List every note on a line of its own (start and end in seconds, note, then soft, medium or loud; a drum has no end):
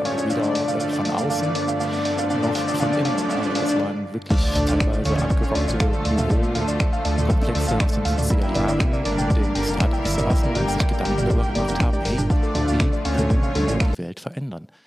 0.00 0.26 D2 medium
0.00 0.26 A2 medium
0.00 0.26 F3 medium
0.00 riser medium
0.05 0.28 D3 medium
0.05 0.28 F3 medium
0.05 0.28 A3 medium
0.05 0.28 C#4 medium
0.05 0.28 C#5 medium
0.05 0.09 F5 loud
0.05 open hi-hat loud
0.18 0.24 D5 medium
0.18 mid tom medium
0.18 shaker medium
0.30 4.26 G2 medium
0.30 0.78 D3 medium
0.30 4.26 D3 medium
0.30 0.78 F3 medium
0.30 0.78 A3 loud
0.30 0.78 D4 loud
0.30 0.78 D5 loud
0.30 0.34 F5 loud
0.30 shaker medium
0.43 0.49 D5 medium
0.43 shaker soft
0.55 0.65 D5 medium
0.55 mid tom medium
0.55 open hi-hat loud
0.68 0.72 F5 loud
0.68 shaker medium
0.80 1.28 D3 medium
0.80 1.28 F3 medium
0.80 1.28 A3 loud
0.80 1.28 D4 loud
0.80 1.28 D5 loud
0.80 0.84 F5 loud
0.80 shaker medium
0.93 0.99 D5 medium
0.93 shaker soft
1.05 1.15 D5 medium
1.05 open hi-hat loud
1.18 1.22 F5 loud
1.18 shaker medium
1.30 1.78 D3 medium
1.30 1.78 F3 medium
1.30 1.78 A3 loud
1.30 1.78 D4 loud
1.30 1.78 D5 loud
1.30 1.34 F5 loud
1.30 shaker medium
1.43 1.49 D5 medium
1.43 shaker soft
1.55 1.65 D5 medium
1.55 open hi-hat loud
1.68 1.72 F5 loud
1.68 shaker medium
1.80 2.28 D3 loud
1.80 2.28 F3 medium
1.80 2.28 A3 loud
1.80 2.28 D4 loud
1.80 2.28 D5 loud
1.80 1.84 F5 loud
1.80 shaker medium
1.93 1.99 D5 medium
1.93 shaker soft
2.05 2.15 D5 medium
2.05 open hi-hat loud
2.18 2.22 F5 loud
2.18 mid tom loud
2.18 shaker medium
2.30 2.53 D3 loud
2.30 2.53 F3 medium
2.30 2.53 A3 loud
2.30 2.53 D4 loud
2.30 2.53 D5 loud
2.30 2.34 F5 loud
2.30 shaker medium
2.43 2.49 D5 medium
2.43 shaker soft
2.55 2.78 D3 medium
2.55 2.78 F3 medium
2.55 2.78 A3 loud
2.55 2.78 D4 loud
2.55 2.78 D5 loud
2.55 2.59 F5 loud
2.55 mid tom medium
2.55 open hi-hat loud
2.68 2.74 D5 medium
2.68 shaker medium
2.80 3.03 D3 medium
2.80 3.03 F3 medium
2.80 3.03 A3 loud
2.80 3.03 D4 loud
2.80 3.03 D5 loud
2.80 2.84 F5 loud
2.80 shaker medium
2.93 2.99 D5 medium
2.93 shaker soft
3.05 3.28 D3 medium
3.05 3.28 F3 medium
3.05 3.28 A3 loud
3.05 3.28 D4 loud
3.05 3.28 D5 loud
3.05 3.09 F5 loud
3.05 open hi-hat loud
3.18 3.24 D5 medium
3.18 mid tom medium
3.18 shaker medium
3.30 3.53 D3 loud
3.30 3.53 F3 medium
3.30 3.53 A3 loud
3.30 3.53 D4 loud
3.30 3.53 D5 loud
3.30 3.34 F5 loud
3.30 shaker medium
3.43 3.49 D5 medium
3.43 shaker soft
3.55 3.78 D3 loud
3.55 3.78 F3 medium
3.55 3.78 A3 loud
3.55 3.78 D4 loud
3.55 3.78 D5 loud
3.55 3.59 F5 loud
3.55 open hi-hat loud
3.68 3.74 D5 medium
3.68 shaker medium
4.30 5.02 D3 medium
4.30 8.26 D3 medium
4.30 5.02 F3 medium
4.30 5.02 A3 loud
4.30 8.26 A3 medium
4.30 4.96 D4 loud
4.30 8.26 F4 medium
4.30 4.96 D5 loud
4.30 4.34 F5 loud
4.30 kick loud
4.30 crash loud
4.30 sub drop medium
4.30 shaker medium
4.43 4.49 D5 medium
4.43 shaker soft
4.55 4.66 D2 loud
4.55 4.65 D5 medium
4.55 mid tom medium
4.55 open hi-hat loud
4.68 4.78 D2 medium
4.68 4.72 F5 loud
4.68 shaker medium
4.80 4.87 D5 medium
4.80 finger snap loud
4.80 kick loud
4.80 shaker medium
4.93 5.02 D5 medium
4.93 shaker soft
5.05 5.16 D2 medium
5.05 5.52 D3 medium
5.05 5.52 F3 medium
5.05 5.52 A3 loud
5.05 5.71 C#4 loud
5.05 5.71 C#5 loud
5.05 5.09 F5 loud
5.05 open hi-hat medium
5.18 5.28 D2 medium
5.18 5.24 D5 medium
5.18 mid tom medium
5.18 shaker medium
5.30 5.40 D5 medium
5.30 kick loud
5.30 shaker medium
5.43 5.47 F5 loud
5.43 shaker soft
5.55 5.66 D2 loud
5.55 6.27 D3 medium
5.55 6.27 F3 medium
5.55 6.27 A3 medium
5.55 5.62 D5 medium
5.55 open hi-hat loud
5.68 5.78 A1 medium
5.68 5.77 D5 medium
5.68 shaker medium
5.80 6.46 A3 loud
5.80 6.46 A4 loud
5.80 5.84 F5 loud
5.80 finger snap loud
5.80 kick loud
5.80 shaker medium
5.93 5.99 D5 medium
5.93 shaker soft
6.05 6.16 D2 medium
6.05 6.15 D5 medium
6.05 open hi-hat medium
6.18 6.28 D2 medium
6.18 6.22 F5 loud
6.18 mid tom medium
6.18 shaker medium
6.30 7.02 D3 medium
6.30 7.02 F3 medium
6.30 7.02 A3 loud
6.30 6.37 D5 medium
6.30 kick loud
6.30 shaker medium
6.43 6.52 D5 medium
6.43 shaker soft
6.55 6.66 D2 medium
6.55 8.21 A3 loud
6.55 8.21 A4 loud
6.55 6.59 F5 loud
6.55 mid tom medium
6.55 open hi-hat loud
6.68 6.78 D2 medium
6.68 6.74 D5 medium
6.68 shaker medium
6.80 finger snap loud
6.80 kick loud
6.80 shaker medium
6.93 6.97 F5 loud
6.93 shaker soft
7.05 7.16 D2 medium
7.05 7.52 D3 medium
7.05 7.52 F3 medium
7.05 7.52 A3 loud
7.05 7.12 D5 medium
7.05 open hi-hat loud
7.18 7.28 D2 medium
7.18 7.27 D5 medium
7.18 mid tom medium
7.18 shaker medium
7.30 7.34 F5 loud
7.30 kick loud
7.30 shaker medium
7.43 7.49 D5 medium
7.43 shaker soft
7.55 7.66 D2 loud
7.55 8.27 D3 medium
7.55 8.27 F3 medium
7.55 8.27 A3 medium
7.55 7.65 D5 medium
7.55 open hi-hat loud
7.68 7.78 A1 medium
7.68 7.72 F5 loud
7.68 shaker medium
7.80 7.87 D5 medium
7.80 finger snap loud
7.80 kick loud
7.80 shaker medium
7.93 8.02 D5 medium
7.93 shaker soft
8.05 8.16 D2 medium
8.05 8.09 F5 loud
8.05 open hi-hat loud
8.18 8.28 D2 medium
8.18 8.24 D5 medium
8.18 mid tom medium
8.18 shaker medium
8.30 9.02 D3 medium
8.30 9.02 G3 medium
8.30 12.26 G3 medium
8.30 9.02 A#3 loud
8.30 10.28 D4 medium
8.30 8.96 E4 loud
8.30 12.26 A#4 medium
8.30 8.40 D5 medium
8.30 8.96 E5 loud
8.30 kick loud
8.30 shaker medium
8.43 8.47 G5 loud
8.43 shaker soft
8.55 8.66 G1 loud
8.55 8.62 D5 medium
8.55 mid tom medium
8.55 open hi-hat loud
8.68 8.78 G1 medium
8.68 8.77 D5 medium
8.68 shaker medium
8.80 8.84 G5 loud
8.80 finger snap loud
8.80 kick loud
8.80 shaker medium
8.93 8.99 D5 medium
8.93 shaker soft
9.05 9.16 G1 medium
9.05 9.52 D3 medium
9.05 9.52 G3 medium
9.05 9.52 A#3 loud
9.05 9.71 D4 loud
9.05 9.15 D5 medium
9.05 9.71 D5 loud
9.05 open hi-hat loud
9.18 9.28 G1 medium
9.18 9.22 G5 loud
9.18 mid tom medium
9.18 shaker medium
9.30 9.37 D5 medium
9.30 kick loud
9.30 shaker medium
9.43 9.52 D5 medium
9.43 shaker soft
9.55 9.66 G1 loud
9.55 10.27 D3 medium
9.55 10.27 G3 medium
9.55 10.27 A#3 medium
9.55 9.59 G5 loud
9.55 open hi-hat loud
9.68 9.78 F1 medium
9.68 9.74 D5 medium
9.68 shaker medium
9.80 10.57 E4 loud
9.80 9.90 D5 medium
9.80 10.55 E5 loud
9.80 finger snap loud
9.80 kick loud
9.80 shaker medium
9.93 9.97 G5 loud
9.93 shaker soft
10.05 10.16 G1 medium
10.05 10.12 D5 medium
10.05 open hi-hat loud
10.18 10.28 G1 medium
10.18 10.27 D5 medium
10.18 mid tom medium
10.18 shaker medium
10.30 11.02 D3 medium
10.30 11.02 G3 medium
10.30 11.02 A#3 loud
10.30 12.28 E4 medium
10.30 10.34 G5 loud
10.30 kick loud
10.30 shaker medium
10.43 10.49 D5 medium
10.43 shaker soft
10.55 10.66 G1 loud
10.55 12.21 G4 loud
10.55 10.65 D5 medium
10.55 12.21 G5 loud
10.55 mid tom medium
10.55 open hi-hat loud
10.68 10.78 G1 medium
10.68 10.72 G5 loud
10.68 shaker medium
10.80 10.87 D5 medium
10.80 finger snap loud
10.80 kick loud
10.80 shaker medium
10.93 11.02 D5 medium
10.93 shaker soft
11.05 11.16 G1 medium
11.05 11.52 D3 medium
11.05 11.52 G3 medium
11.05 11.52 A#3 loud
11.05 11.09 G5 loud
11.05 open hi-hat loud
11.18 11.28 G1 medium
11.18 11.24 D5 medium
11.18 mid tom medium
11.18 shaker medium
11.30 11.40 D5 medium
11.30 kick loud
11.30 shaker medium
11.43 11.47 G5 loud
11.43 shaker soft
11.55 11.66 G1 medium
11.55 11.62 D5 medium
11.55 open hi-hat loud
11.68 11.78 F1 medium
11.68 11.81 D3 medium
11.68 11.81 G3 medium
11.68 11.81 A#3 loud
11.68 11.74 A#5 loud
11.68 shaker medium
11.80 11.90 D4 loud
11.80 finger snap loud
11.80 kick loud
11.80 shaker medium
11.93 11.99 D5 loud
11.93 shaker soft
12.05 12.16 G1 medium
12.05 12.09 A#4 medium
12.05 open hi-hat loud
12.18 12.28 G1 medium
12.18 12.22 D4 medium
12.18 mid tom medium
12.18 shaker medium
12.30 13.02 D3 medium
12.30 13.95 D3 medium
12.30 13.02 F3 medium
12.30 13.02 A3 loud
12.30 13.95 A3 medium
12.30 12.96 D4 loud
12.30 13.95 F4 medium
12.30 12.96 D5 loud
12.30 12.34 F5 loud
12.30 kick loud
12.30 shaker medium
12.43 12.47 A4 medium
12.43 shaker soft
12.55 12.66 D2 medium
12.55 12.65 D5 medium
12.55 mid tom medium
12.55 open hi-hat loud
12.68 12.78 D2 medium
12.68 12.72 F5 loud
12.68 shaker medium
12.80 12.84 A4 medium
12.80 finger snap loud
12.80 kick loud
12.80 shaker medium
12.93 13.02 D5 medium
12.93 shaker soft
13.05 13.16 D2 medium
13.05 13.52 D3 medium
13.05 13.52 F3 medium
13.05 13.52 A3 loud
13.05 13.82 C#4 loud
13.05 13.80 C#5 loud
13.05 13.09 F5 loud
13.05 open hi-hat loud
13.18 13.28 D2 medium
13.18 13.22 A4 medium
13.18 mid tom medium
13.18 shaker medium
13.30 13.40 D5 medium
13.30 kick loud
13.30 shaker medium
13.43 13.47 F5 loud
13.43 shaker soft
13.55 13.66 D2 loud
13.55 13.95 D3 medium
13.55 13.95 F3 medium
13.55 13.95 A3 medium
13.55 13.59 A4 medium
13.55 open hi-hat loud
13.68 13.78 A1 medium
13.68 13.77 D5 medium
13.68 shaker medium
13.80 13.95 A3 loud
13.80 13.95 A4 loud
13.80 13.84 F5 loud
13.80 finger snap loud
13.80 kick loud
13.80 shaker medium